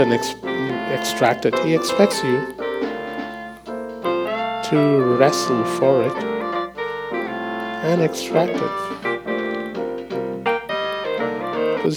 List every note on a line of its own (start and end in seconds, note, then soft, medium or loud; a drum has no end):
0.00 0.39 G1 medium
0.00 0.28 C3 medium
0.00 0.30 A4 medium
0.08 closed hi-hat soft
0.31 open hi-hat soft
0.42 0.77 F1 medium
0.42 0.71 C3 medium
0.42 0.64 G3 medium
0.42 0.64 C4 soft
0.42 0.64 F4 soft
0.42 0.65 A4 medium
0.42 open hi-hat soft
0.47 0.72 G4 medium
0.67 1.40 A2 medium
0.67 1.40 F4 medium
0.67 kick medium
0.67 ride medium
0.79 1.83 D2 medium
1.15 closed hi-hat soft
1.38 open hi-hat soft
1.50 1.63 E3 medium
1.50 1.72 F#3 medium
1.50 1.73 B3 soft
1.50 1.73 E4 soft
1.50 1.73 G#4 medium
1.50 1.63 C5 medium
1.50 open hi-hat soft
1.74 1.87 F3 medium
1.74 2.05 G3 soft
1.74 2.06 C4 soft
1.74 2.06 F4 soft
1.74 2.06 A4 soft
1.74 1.87 D5 medium
1.86 2.54 G1 medium
1.86 2.15 E3 medium
1.86 2.14 C5 medium
1.86 open hi-hat soft
2.12 2.48 C3 medium
2.12 2.47 A4 loud
2.22 closed hi-hat soft
2.46 open hi-hat soft
2.58 2.92 D2 medium
2.58 2.85 C3 medium
2.58 3.13 D4 medium
2.58 3.13 G4 medium
2.58 2.85 G4 medium
2.58 3.13 A4 medium
2.58 3.14 A#4 medium
2.58 open hi-hat soft
2.81 3.55 A2 medium
2.81 3.55 F4 medium
2.81 snare medium
2.81 ride medium
2.94 3.98 D2 medium
3.06 snare soft
3.18 snare soft
3.30 open hi-hat soft
3.66 4.02 A#3 medium
3.66 4.02 E4 medium
3.66 4.03 A4 medium
3.66 4.03 C5 medium
3.66 closed hi-hat medium
3.89 open hi-hat soft
4.01 4.69 C2 medium
4.01 4.25 F3 medium
4.01 4.23 G3 medium
4.01 4.23 C4 medium
4.01 4.24 F4 medium
4.01 4.24 A4 medium
4.01 4.25 C5 medium
4.01 open hi-hat soft
4.25 4.70 A3 medium
4.25 4.71 F5 loud
4.38 closed hi-hat medium
4.61 open hi-hat soft
4.73 5.07 B1 medium
4.73 5.00 G3 medium
4.73 5.00 E5 medium
4.73 open hi-hat soft
4.98 5.81 F3 medium
4.98 5.84 D5 medium
5.09 5.77 C2 medium
5.09 5.44 G3 medium
5.09 5.44 C4 medium
5.09 5.45 F4 soft
5.09 5.45 A4 medium
5.09 open hi-hat soft
5.44 5.99 F3 medium
5.44 5.99 A#3 soft
5.44 6.00 E4 medium
5.44 6.00 G4 medium
5.44 closed hi-hat medium
5.69 open hi-hat soft
5.81 6.14 B1 medium
5.81 6.05 F3 medium
5.81 6.08 C5 medium
5.81 open hi-hat soft
6.05 6.13 F3 medium
6.05 6.14 D5 medium
6.13 7.07 G1 medium
6.13 6.19 C3 medium
6.13 6.38 A3 medium
6.13 6.19 A4 medium
6.13 open hi-hat soft
6.17 6.42 D3 medium
6.17 6.38 D4 medium
6.17 6.38 G4 medium
6.17 6.43 A#4 medium
6.17 6.39 A#4 medium
6.41 6.52 F3 medium
6.41 6.53 D5 medium
6.52 6.63 F3 medium
6.52 6.65 D5 medium
6.52 closed hi-hat soft
6.75 7.09 D3 medium
6.75 7.10 A#4 medium
6.75 open hi-hat soft
6.88 open hi-hat soft
7.10 7.23 A#2 medium
7.10 7.57 G3 soft
7.10 7.57 C4 soft
7.10 7.58 F4 soft
7.10 7.29 G4 medium
7.10 7.58 A4 medium
7.10 muted upright bass stroke soft
7.22 8.27 C2 medium
7.22 8.18 A2 medium
7.22 open hi-hat soft
7.28 8.21 F4 medium
7.60 open hi-hat soft
7.95 8.31 G3 medium
7.95 8.31 C4 medium
7.95 8.32 F4 medium
7.95 8.30 A4 medium
7.95 closed hi-hat medium
8.19 open hi-hat soft
8.30 8.52 G1 medium
8.30 8.38 D#3 medium
8.30 8.51 F3 medium
8.30 8.52 A#3 medium
8.30 8.52 D#4 medium
8.30 8.52 A4 medium
8.30 ride soft
8.35 8.41 C5 medium
8.45 8.56 D#3 medium
8.45 8.58 C#5 medium
8.54 8.91 G3 medium
8.54 8.91 D5 loud
8.54 muted upright bass stroke soft
8.54 snare medium
8.54 ride medium
8.66 9.01 A#1 medium
8.66 hi-hat pedal medium
8.90 snare soft
8.90 ride soft
9.02 9.14 C2 loud
9.02 9.14 A#2 medium
9.02 9.15 G4 medium
9.02 ride medium
9.14 9.26 A#1 medium
9.25 9.38 G1 medium
9.25 9.71 A#2 medium
9.25 9.72 A3 medium
9.25 9.72 D4 medium
9.25 9.72 G4 medium
9.25 9.72 C5 medium
9.38 9.73 D#2 medium
9.38 ride medium
9.74 10.09 D2 medium
9.74 9.95 G3 medium
9.74 9.95 C4 medium
9.74 9.96 F4 medium
9.74 9.96 A#4 medium
9.74 hi-hat pedal medium
9.74 ride medium
9.98 ride soft
10.10 10.45 C2 loud
10.10 10.31 G3 medium
10.10 10.32 C4 medium
10.10 10.32 F4 medium
10.10 10.32 A#4 medium
10.10 hi-hat pedal medium
10.10 ride medium
10.33 kick soft
10.45 10.80 D#2 medium
10.45 10.56 A#3 loud
10.45 10.57 G5 loud
10.45 ride medium
10.69 11.06 G3 medium
10.69 11.07 D#5 loud
10.69 kick medium
10.69 crash medium
10.81 11.16 D2 loud
10.81 hi-hat pedal medium
11.05 11.18 D#3 medium
11.05 11.18 C5 medium
11.05 ride soft
11.17 11.52 C2 medium
11.17 11.42 D3 medium
11.17 11.38 A#3 medium
11.17 11.38 D#4 medium
11.17 11.39 A4 medium
11.17 11.44 A#4 medium
11.17 11.39 D5 medium
11.17 ride medium
11.40 11.55 F3 medium
11.40 11.58 D5 medium
11.52 11.86 D#2 medium
11.52 11.77 D#3 medium
11.52 11.86 A#3 medium
11.52 11.86 D#4 medium
11.52 11.86 A4 soft
11.52 11.86 D5 medium
11.52 ride medium
11.56 11.79 C5 loud
11.75 11.86 D3 medium
11.75 11.86 A#4 loud
11.75 snare soft